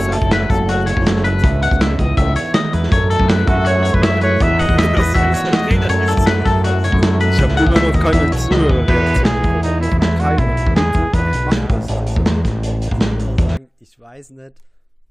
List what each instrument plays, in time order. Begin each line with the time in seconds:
Already playing: fingered electric bass F#1, clean electric guitar F#2 E3 A3 A4 C#5
0.12 clean electric guitar E4 A4, closed hi-hat
0.21 fingered electric bass F#1, kick
0.31 clean electric guitar F#3 A4 B4, snare, closed hi-hat
0.49 fingered electric bass F#1, clean electric guitar A3 A4, kick, closed hi-hat
0.69 clean electric guitar F#4, closed hi-hat
0.86 clean electric guitar C#3 E4 C#5, closed hi-hat
0.96 fingered electric bass F#1, kick
1.06 clean electric guitar A4, snare, closed hi-hat
1.16 snare
1.24 clean electric guitar F#2 A4 B4, closed hi-hat
1.42 fingered electric bass C#2, clean electric guitar C#3 E4, kick, closed hi-hat
1.62 clean electric guitar B3 F#5, closed hi-hat
1.71 fingered electric bass C#2, kick
1.81 clean electric guitar D#4 E5, snare, closed hi-hat
1.99 fingered electric bass C#2, clean electric guitar E3 E4 D#5, kick, closed hi-hat
2.17 fingered electric bass C#2, clean electric guitar A3 E5, kick, closed hi-hat
2.28 clean electric guitar B3
2.36 clean electric guitar C#5, closed hi-hat
2.54 clean electric guitar D#3 D#5, snare, closed hi-hat
2.72 fingered electric bass E2, clean electric guitar E3 B4, closed hi-hat
2.83 snare
2.91 clean electric guitar F#2 A4 C#5, fingered electric bass F#2, kick, closed hi-hat
3.09 clean electric guitar A3 A4, closed hi-hat
3.20 fingered electric bass F#2, kick
3.28 clean electric guitar E4 B4, snare, closed hi-hat
3.45 clean electric guitar F#2 E4 A4, fingered electric bass F#2, trumpet F#4, kick, closed hi-hat
3.65 clean electric guitar A3 F#4, trumpet C#5, closed hi-hat
3.83 clean electric guitar B3 C#5, closed hi-hat
3.92 fingered electric bass F#2, clean electric guitar C#4, trumpet B4, kick
4.01 clean electric guitar E3 E4, trumpet E5, snare, closed hi-hat
4.21 clean electric guitar A3 B4, trumpet C#5, closed hi-hat
4.39 clean electric guitar E2 E3 B3 D#4 G#4, fingered electric bass E2, trumpet E5, kick, closed hi-hat
4.59 clean electric guitar B3 F#5, trumpet D#5, closed hi-hat
4.69 fingered electric bass E2, kick
4.78 clean electric guitar D#4 E5, snare, closed hi-hat
4.95 fingered electric bass E2, clean electric guitar E3 G#4 D#5, trumpet B4, kick, closed hi-hat
5.14 fingered electric bass E2, clean electric guitar B3 E5, trumpet F#4, kick, closed hi-hat
5.33 clean electric guitar C#5, closed hi-hat
5.44 snare
5.53 clean electric guitar E2 D#5, snare, closed hi-hat
5.62 snare
5.71 fingered electric bass F#2, clean electric guitar F#2 F#3 A3 E4 B4, kick, closed hi-hat
5.75 clean electric guitar A4
5.81 snare
5.89 fingered electric bass F#2, clean electric guitar A3 C#5, closed hi-hat
6.08 clean electric guitar E4 A4, closed hi-hat
6.17 fingered electric bass F#2, kick
6.26 clean electric guitar F#3 A4 B4, snare, closed hi-hat
6.45 fingered electric bass F#2, clean electric guitar A3 A4, kick, snare, closed hi-hat
6.64 clean electric guitar F#4, closed hi-hat
6.84 clean electric guitar C#3 E4 C#5, closed hi-hat
6.93 fingered electric bass F#2, kick
7.02 clean electric guitar A4, snare, closed hi-hat
7.19 clean electric guitar F#2 A4 B4, closed hi-hat
7.38 fingered electric bass C#2, clean electric guitar C#3 E4, kick, closed hi-hat
7.49 snare
7.57 clean electric guitar A3 F#5, closed hi-hat
7.66 fingered electric bass C#2, clean electric guitar B3, kick
7.76 clean electric guitar D#4 E5, snare, closed hi-hat
7.93 fingered electric bass D#2, clean electric guitar E3 E4 D#5, kick, closed hi-hat
8.13 clean electric guitar E2 G#4 E5, fingered electric bass E2, kick, closed hi-hat
8.31 fingered electric bass B1, clean electric guitar B3 C#5, closed hi-hat
8.51 fingered electric bass C#2, clean electric guitar D#4 D#5, snare
8.70 fingered electric bass D#2, clean electric guitar E3 G#4 B4, kick
8.88 fingered electric bass E2, trumpet B4, kick, crash
9.07 closed hi-hat
9.16 fingered electric bass B1, kick
9.24 trumpet G#4, snare, closed hi-hat
9.44 fingered electric bass E2, kick, closed hi-hat
9.63 trumpet D#4, closed hi-hat
9.81 trumpet E4, closed hi-hat
9.92 fingered electric bass E2, kick
9.99 trumpet E4, snare, closed hi-hat
10.20 trumpet F#4, closed hi-hat
10.38 fingered electric bass B1, trumpet E4, kick, closed hi-hat
10.57 closed hi-hat
10.67 fingered electric bass E2, kick
10.76 trumpet G#4, snare, closed hi-hat
10.95 fingered electric bass E2, kick, closed hi-hat
11.13 fingered electric bass E2, trumpet B4, kick, closed hi-hat
11.33 fingered electric bass B1, closed hi-hat
11.51 snare, closed hi-hat
11.69 fingered electric bass A1, kick, closed hi-hat
11.88 fingered electric bass A1, closed hi-hat
12.06 closed hi-hat
12.16 fingered electric bass E2, kick
12.26 snare, closed hi-hat
12.45 fingered electric bass A1, kick, snare, closed hi-hat
12.63 closed hi-hat
12.82 closed hi-hat
12.91 fingered electric bass A1, kick
13.00 snare, closed hi-hat
13.19 closed hi-hat
13.38 fingered electric bass E2, kick, closed hi-hat
13.48 snare